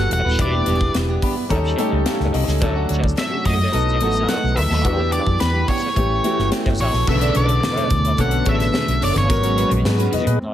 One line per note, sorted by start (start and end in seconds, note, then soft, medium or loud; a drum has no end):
0.00 0.38 G3 medium
0.00 0.41 B3 medium
0.00 0.41 F#4 medium
0.00 0.40 A4 medium
0.11 0.22 E1 medium
0.11 0.38 F#5 medium
0.11 muted clean electric guitar stroke soft
0.11 closed hi-hat medium
0.25 0.36 D#1 medium
0.25 0.38 B3 soft
0.25 0.39 F#4 soft
0.25 0.40 B4 medium
0.38 0.61 E1 medium
0.38 1.43 G3 medium
0.38 1.43 D4 medium
0.38 1.44 E4 medium
0.38 1.44 B4 medium
0.38 0.92 D5 medium
0.38 muted clean electric guitar stroke soft
0.38 kick medium
0.38 closed hi-hat medium
0.53 0.66 B3 medium
0.53 0.67 D4 medium
0.53 0.67 G4 medium
0.66 0.89 E1 medium
0.66 0.83 B3 medium
0.66 0.81 D4 medium
0.66 0.80 G4 medium
0.66 closed hi-hat medium
0.81 muted clean electric guitar stroke soft
0.81 kick medium
0.94 1.17 E1 medium
0.94 muted clean electric guitar stroke soft
0.94 snare loud
0.94 closed hi-hat medium
1.09 1.21 B3 medium
1.09 1.22 D4 medium
1.09 1.23 G4 medium
1.22 1.43 B3 medium
1.22 1.36 D4 medium
1.22 1.35 G4 medium
1.22 1.49 B5 medium
1.22 kick medium
1.22 open hi-hat medium
1.36 muted clean electric guitar stroke soft
1.49 1.72 D#2 medium
1.49 1.76 G3 medium
1.49 1.76 C#4 medium
1.49 1.77 D#4 medium
1.49 1.77 A4 medium
1.49 1.76 A#5 medium
1.49 kick medium
1.49 closed hi-hat medium
1.64 muted clean electric guitar stroke soft
1.78 2.57 G3 medium
1.78 1.99 A3 medium
1.78 2.57 C#4 medium
1.78 1.93 C#4 medium
1.78 2.57 D#4 medium
1.78 1.91 G4 medium
1.78 2.57 A4 medium
1.78 2.04 A5 medium
1.78 closed hi-hat medium
1.92 2.03 C#2 medium
1.92 muted clean electric guitar stroke soft
2.06 2.27 A3 medium
2.06 2.20 C#4 medium
2.06 2.19 G4 medium
2.06 2.32 F5 medium
2.06 snare medium
2.06 closed hi-hat medium
2.20 2.31 C#2 medium
2.20 muted clean electric guitar stroke soft
2.20 snare soft
2.34 2.45 C2 medium
2.34 2.60 D#5 medium
2.34 muted clean electric guitar stroke soft
2.34 open hi-hat medium
2.48 2.59 C#2 medium
2.48 2.60 A3 soft
2.48 2.61 C#4 medium
2.48 2.62 A4 medium
2.48 snare soft
2.61 2.84 D2 loud
2.61 3.66 F#3 medium
2.61 3.67 C#4 medium
2.61 3.67 D4 medium
2.61 3.67 A4 medium
2.61 muted clean electric guitar stroke soft
2.61 kick loud
2.61 closed hi-hat medium
2.76 2.87 A3 medium
2.76 2.88 C#4 medium
2.76 2.89 F#4 medium
2.89 3.12 D2 medium
2.89 3.05 A3 medium
2.89 3.03 C#4 medium
2.89 3.02 F#4 medium
2.89 closed hi-hat medium
3.03 muted clean electric guitar stroke soft
3.03 kick medium
3.17 3.46 E5 medium
3.17 muted clean electric guitar stroke soft
3.17 snare medium
3.17 closed hi-hat medium
3.31 3.44 A3 medium
3.31 3.45 C#4 medium
3.31 3.46 F#4 medium
3.45 3.68 F#2 medium
3.45 3.66 A3 medium
3.45 3.59 C#4 medium
3.45 3.58 F#4 medium
3.45 4.32 D#5 medium
3.45 kick medium
3.45 open hi-hat medium
3.59 muted clean electric guitar stroke soft
3.72 4.01 B1 medium
3.72 3.99 F#3 medium
3.72 3.99 B3 medium
3.72 3.99 D#4 medium
3.72 4.00 A4 medium
3.72 closed hi-hat medium
3.88 muted clean electric guitar stroke soft
4.01 4.23 A1 medium
4.01 4.79 F#3 medium
4.01 4.22 A3 medium
4.01 4.80 B3 medium
4.01 4.80 D#4 medium
4.01 4.16 D#4 medium
4.01 4.14 F#4 medium
4.01 4.80 A4 medium
4.01 closed hi-hat medium
4.15 muted clean electric guitar stroke soft
4.29 4.50 A3 medium
4.29 4.42 D#4 medium
4.29 4.41 F#4 medium
4.29 4.58 F#5 loud
4.29 snare medium
4.29 closed hi-hat medium
4.43 4.54 B1 medium
4.43 muted clean electric guitar stroke soft
4.56 4.68 D2 medium
4.56 5.12 E5 medium
4.56 muted clean electric guitar stroke soft
4.56 open hi-hat medium
4.70 4.85 D#2 medium
4.70 4.84 A3 medium
4.70 4.85 D#4 medium
4.70 4.85 A4 medium
4.70 snare soft
4.85 5.18 E2 medium
4.85 5.89 E3 medium
4.85 5.90 B3 medium
4.85 5.90 D4 medium
4.85 4.92 F#4 medium
4.85 muted clean electric guitar stroke soft
4.85 kick loud
4.85 closed hi-hat medium
4.92 5.93 G4 medium
4.99 5.11 B3 medium
4.99 5.12 D4 medium
4.99 5.13 G4 medium
5.12 5.29 B3 medium
5.12 5.27 D4 medium
5.12 5.26 G4 medium
5.12 5.38 D5 medium
5.12 closed hi-hat medium
5.27 5.38 F#2 medium
5.27 muted clean electric guitar stroke soft
5.27 kick medium
5.40 5.63 E2 medium
5.40 5.69 B4 medium
5.40 snare medium
5.40 closed hi-hat medium
5.54 5.66 B3 soft
5.54 5.67 D4 medium
5.54 5.68 G4 medium
5.68 5.89 B3 medium
5.68 5.81 D4 medium
5.68 5.80 G4 medium
5.68 6.48 C#5 medium
5.68 kick medium
5.68 open hi-hat medium
5.81 muted clean electric guitar stroke soft
5.96 6.18 A1 medium
5.96 6.22 E3 medium
5.96 6.22 A3 medium
5.96 6.23 C#4 medium
5.96 6.23 G4 medium
5.96 kick medium
5.96 closed hi-hat medium
6.10 muted clean electric guitar stroke soft
6.23 7.03 E3 medium
6.23 6.44 A3 medium
6.23 7.03 A3 medium
6.23 6.38 C#4 medium
6.23 7.03 C#4 medium
6.23 6.31 F#4 medium
6.23 6.37 G4 medium
6.23 closed hi-hat medium
6.32 7.06 G4 medium
6.38 6.49 G1 medium
6.38 muted clean electric guitar stroke soft
6.38 snare soft
6.52 6.72 A3 medium
6.52 6.66 C#4 medium
6.52 6.65 G4 medium
6.52 snare medium
6.52 closed hi-hat medium
6.66 6.77 G1 medium
6.66 muted clean electric guitar stroke soft
6.66 kick medium
6.66 snare soft
6.79 6.91 A1 medium
6.79 7.08 C#5 medium
6.79 muted clean electric guitar stroke soft
6.79 open hi-hat medium
6.93 7.04 A#1 medium
6.93 7.07 A3 soft
6.93 7.07 C#4 soft
6.93 7.07 A4 medium
6.93 snare soft
7.07 7.29 B1 medium
7.07 9.28 B2 medium
7.07 8.12 C#3 medium
7.07 8.12 D3 medium
7.07 9.27 A3 medium
7.07 10.40 B3 medium
7.07 8.12 B3 medium
7.07 8.13 A4 medium
7.07 7.34 E5 medium
7.07 muted clean electric guitar stroke soft
7.07 kick loud
7.07 crash medium
7.07 muted conga soft
7.21 7.34 D4 medium
7.21 7.35 A4 medium
7.21 7.36 D5 medium
7.21 closed hi-hat medium
7.35 7.57 B1 loud
7.35 7.51 D4 medium
7.35 7.49 A4 medium
7.35 7.48 C#5 medium
7.35 8.22 D5 medium
7.35 closed hi-hat medium
7.49 muted clean electric guitar stroke soft
7.49 closed hi-hat soft
7.62 muted clean electric guitar stroke soft
7.62 snare loud
7.62 high conga medium
7.76 7.89 D4 medium
7.76 7.89 A4 medium
7.76 7.90 C#5 medium
7.76 closed hi-hat soft
7.90 8.13 D2 medium
7.90 muted clean electric guitar stroke soft
7.90 kick medium
7.90 closed hi-hat medium
7.90 low conga medium
8.04 muted clean electric guitar stroke soft
8.04 closed hi-hat soft
8.17 8.40 B1 medium
8.17 9.23 D3 medium
8.17 9.23 B3 medium
8.17 9.23 C#4 medium
8.17 9.23 A4 medium
8.17 8.48 F#5 loud
8.17 muted clean electric guitar stroke soft
8.17 kick medium
8.17 closed hi-hat medium
8.17 muted conga soft
8.31 muted clean electric guitar stroke soft
8.31 closed hi-hat soft
8.45 8.68 A1 medium
8.45 8.66 D4 medium
8.45 8.59 A4 medium
8.45 8.58 C#5 medium
8.45 kick medium
8.45 closed hi-hat medium
8.45 muted conga soft
8.49 9.04 E5 medium
8.59 muted clean electric guitar stroke soft
8.59 snare soft
8.59 closed hi-hat soft
8.73 muted clean electric guitar stroke soft
8.73 snare medium
8.73 high conga medium
8.88 8.99 B1 medium
8.88 muted clean electric guitar stroke medium
8.88 closed hi-hat medium
9.01 9.13 F#1 medium
9.01 9.22 D4 medium
9.01 9.15 A4 medium
9.01 9.14 C#5 medium
9.01 9.17 D5 medium
9.01 open hi-hat medium
9.15 9.30 G1 medium
9.15 9.68 C#5 medium
9.15 muted clean electric guitar stroke soft
9.15 snare soft
9.15 closed hi-hat medium
9.15 high conga medium
9.29 9.63 G#1 medium
9.29 10.34 F#3 medium
9.29 10.40 F#3 medium
9.29 10.40 G#3 medium
9.29 10.34 B3 medium
9.29 10.34 C#4 medium
9.29 9.86 A#4 medium
9.29 muted clean electric guitar stroke soft
9.29 kick loud
9.29 closed hi-hat medium
9.29 muted conga soft
9.43 9.56 C#4 medium
9.43 9.57 F#4 medium
9.43 9.58 C#5 medium
9.43 closed hi-hat medium
9.57 9.74 C#4 medium
9.57 9.71 F#4 medium
9.57 9.70 B4 medium
9.57 closed hi-hat medium
9.71 9.82 A#1 medium
9.71 muted clean electric guitar stroke soft
9.71 closed hi-hat soft
9.84 10.07 G#2 loud
9.84 10.12 G#4 medium
9.84 10.12 B4 medium
9.84 muted clean electric guitar stroke soft
9.84 snare medium
9.84 high conga medium
9.99 10.13 C#4 medium
9.99 10.13 F#4 medium
9.99 10.13 B4 medium
9.99 closed hi-hat soft
10.13 10.25 B4 medium
10.13 10.27 D#5 medium
10.13 muted clean electric guitar stroke soft
10.13 closed hi-hat medium
10.13 low conga medium
10.26 10.38 A#2 medium
10.26 10.40 G#4 medium
10.26 10.40 B4 medium
10.26 muted clean electric guitar stroke soft
10.26 closed hi-hat medium